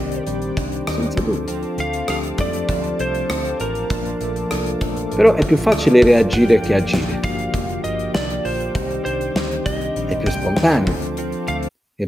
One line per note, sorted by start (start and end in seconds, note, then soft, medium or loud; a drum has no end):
0.00 0.19 C2 medium
0.00 1.19 D#3 medium
0.00 0.26 G3 medium
0.00 1.17 C4 medium
0.00 0.57 D4 medium
0.00 1.18 D4 medium
0.00 0.86 D#4 medium
0.00 1.20 G4 medium
0.00 3.86 C5 medium
0.00 0.23 D5 medium
0.00 1.15 D5 medium
0.00 1.19 D5 medium
0.00 1.15 G5 medium
0.00 11.69 D6 medium
0.12 closed hi-hat medium
0.26 0.49 A#1 medium
0.26 1.17 G3 medium
0.26 closed hi-hat medium
0.42 closed hi-hat soft
0.57 0.80 C2 medium
0.57 1.51 D4 medium
0.57 kick medium
0.57 closed hi-hat medium
0.72 closed hi-hat soft
0.87 1.10 D#2 medium
0.87 1.24 D#4 medium
0.87 cross-stick loud
0.87 closed hi-hat medium
1.03 closed hi-hat soft
1.17 1.63 D2 medium
1.17 1.47 F3 medium
1.17 1.94 F3 medium
1.17 1.94 C4 medium
1.17 1.94 D4 medium
1.17 1.24 G#4 medium
1.17 8.72 F5 medium
1.17 6.29 A5 medium
1.17 kick loud
1.17 closed hi-hat medium
1.25 1.97 A4 loud
1.33 closed hi-hat soft
1.48 2.69 F3 medium
1.48 2.07 C4 medium
1.48 closed hi-hat loud
1.63 closed hi-hat soft
1.78 2.01 D2 loud
1.78 2.38 A3 medium
1.78 2.09 F5 loud
1.78 closed hi-hat medium
1.93 closed hi-hat medium
2.08 2.31 D2 medium
2.08 2.34 F3 medium
2.08 2.34 C4 medium
2.08 3.29 C4 medium
2.08 2.34 D4 medium
2.08 2.34 G4 medium
2.08 2.18 F5 loud
2.08 cross-stick loud
2.08 closed hi-hat medium
2.23 closed hi-hat soft
2.38 2.61 F2 medium
2.38 3.40 F3 medium
2.38 2.99 A3 medium
2.38 3.40 C4 medium
2.38 3.41 D4 medium
2.38 3.41 A4 medium
2.38 3.02 D5 loud
2.38 kick medium
2.38 closed hi-hat medium
2.53 closed hi-hat soft
2.69 2.92 D2 medium
2.69 3.60 F3 medium
2.69 kick medium
2.69 closed hi-hat medium
2.84 closed hi-hat soft
2.99 3.22 C2 medium
2.99 4.21 A3 medium
2.99 3.60 C5 medium
2.99 closed hi-hat medium
3.14 closed hi-hat soft
3.29 3.52 D2 medium
3.29 3.91 C4 medium
3.29 cross-stick loud
3.29 closed hi-hat medium
3.45 closed hi-hat soft
3.60 3.83 A1 medium
3.60 3.90 F3 medium
3.60 5.38 A#4 medium
3.60 closed hi-hat medium
3.75 closed hi-hat soft
3.90 4.13 A#1 medium
3.90 4.41 F3 medium
3.90 5.12 F3 medium
3.90 4.41 A#3 medium
3.90 4.41 D4 medium
3.90 4.51 D4 medium
3.90 8.71 F4 medium
3.90 4.42 A5 medium
3.90 kick loud
3.90 closed hi-hat medium
4.05 closed hi-hat soft
4.20 4.43 A#1 medium
4.20 4.80 A3 medium
4.20 closed hi-hat medium
4.36 closed hi-hat medium
4.50 4.74 C2 medium
4.50 4.76 F3 medium
4.50 4.76 A#3 medium
4.50 4.76 D4 medium
4.50 5.72 D4 medium
4.50 4.77 A4 medium
4.50 cross-stick medium
4.50 closed hi-hat medium
4.66 closed hi-hat soft
4.81 5.04 A#1 medium
4.81 5.82 F3 medium
4.81 5.41 A3 medium
4.81 5.72 D4 medium
4.81 5.72 A5 medium
4.81 kick medium
4.81 closed hi-hat medium
4.97 closed hi-hat medium
5.12 5.34 A1 medium
5.12 6.03 F3 medium
5.12 closed hi-hat medium
5.27 closed hi-hat soft
5.42 6.39 A3 medium
5.42 kick medium
5.42 closed hi-hat medium
5.57 5.69 A#1 medium
5.57 closed hi-hat soft
5.72 5.84 D2 medium
5.72 6.33 D4 medium
5.72 5.87 A4 soft
5.72 5.87 F5 medium
5.72 cross-stick loud
5.72 closed hi-hat medium
5.87 6.02 F4 medium
5.87 6.02 D5 medium
5.87 closed hi-hat soft
6.02 6.25 F1 medium
6.02 6.32 F3 medium
6.02 6.17 C5 medium
6.02 kick medium
6.02 open hi-hat medium
6.18 6.33 D4 soft
6.18 6.47 A#4 medium
6.18 closed hi-hat soft
6.32 6.56 G1 loud
6.32 7.53 F3 medium
6.32 6.84 A#3 medium
6.32 6.93 D4 medium
6.32 6.84 D4 medium
6.32 6.84 G4 medium
6.32 7.27 G5 loud
6.32 10.84 G5 medium
6.32 kick loud
6.32 closed hi-hat medium
6.48 closed hi-hat soft
6.63 6.86 G1 medium
6.63 7.23 A#3 medium
6.63 closed hi-hat medium
6.79 closed hi-hat medium
6.93 7.16 A#1 medium
6.93 7.19 F3 medium
6.93 7.19 A#3 medium
6.93 8.14 D4 medium
6.93 7.19 D4 medium
6.93 7.19 G4 medium
6.93 snare loud
7.09 closed hi-hat soft
7.23 7.46 G1 medium
7.23 8.25 D3 medium
7.23 8.25 F3 medium
7.23 8.25 A#3 medium
7.23 7.83 A#3 medium
7.23 7.31 F#4 medium
7.23 7.80 F5 loud
7.23 kick medium
7.23 closed hi-hat medium
7.31 8.29 G4 medium
7.39 closed hi-hat medium
7.54 7.77 F1 medium
7.54 8.44 F3 medium
7.54 kick medium
7.54 closed hi-hat medium
7.69 closed hi-hat soft
7.84 8.07 G1 medium
7.84 8.81 A#3 medium
7.84 8.14 D#5 medium
7.84 closed hi-hat medium
7.99 closed hi-hat soft
8.14 8.37 C2 medium
8.14 8.75 D4 medium
8.14 8.46 D5 medium
8.14 snare loud
8.30 closed hi-hat soft
8.45 8.67 A#1 medium
8.45 8.75 F3 medium
8.45 9.04 C5 medium
8.45 open hi-hat medium
8.60 closed hi-hat medium
8.74 8.98 C2 medium
8.74 8.82 D3 medium
8.74 9.95 G3 medium
8.74 9.26 C4 medium
8.74 9.35 D#4 medium
8.74 9.26 G4 medium
8.74 11.69 C5 medium
8.74 9.26 D5 medium
8.74 kick loud
8.74 closed hi-hat medium
8.81 9.29 D#3 medium
8.90 closed hi-hat soft
9.05 9.28 C2 medium
9.05 9.65 D4 medium
9.05 9.68 C5 medium
9.05 closed hi-hat medium
9.21 closed hi-hat medium
9.35 9.58 D2 medium
9.35 9.61 D#3 medium
9.35 9.61 C4 medium
9.35 9.61 D4 medium
9.35 10.56 D#4 medium
9.35 9.61 G4 medium
9.35 snare loud
9.51 closed hi-hat soft
9.65 9.89 C2 medium
9.65 10.67 D#3 medium
9.65 10.67 C4 medium
9.65 10.26 D4 medium
9.65 10.67 G4 medium
9.65 10.28 D#5 medium
9.65 kick medium
9.65 closed hi-hat medium
9.81 closed hi-hat medium
9.96 10.19 A#1 medium
9.96 10.87 G3 medium
9.96 closed hi-hat medium
10.11 closed hi-hat soft
10.26 10.49 C2 medium
10.26 11.21 D4 medium
10.26 10.83 G5 medium
10.26 kick medium
10.26 closed hi-hat medium
10.41 closed hi-hat soft
10.56 10.79 D#2 medium
10.56 10.93 D#4 medium
10.56 snare loud
10.72 closed hi-hat soft
10.86 11.32 D2 medium
10.86 11.63 F3 medium
10.86 11.18 F3 medium
10.86 11.63 C4 medium
10.86 11.63 D4 medium
10.86 11.63 A4 medium
10.86 11.69 F5 medium
10.86 11.69 A5 medium
10.86 kick loud
10.86 open hi-hat medium
11.02 closed hi-hat medium
11.17 11.69 F3 medium
11.17 11.69 C4 medium
11.17 closed hi-hat medium
11.32 closed hi-hat soft
11.47 11.69 D2 loud
11.47 11.69 A3 medium
11.47 11.56 F5 loud
11.47 closed hi-hat medium
11.63 closed hi-hat medium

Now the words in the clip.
senza dubbio. Però è più facile reagire che agire è più spontaneo, il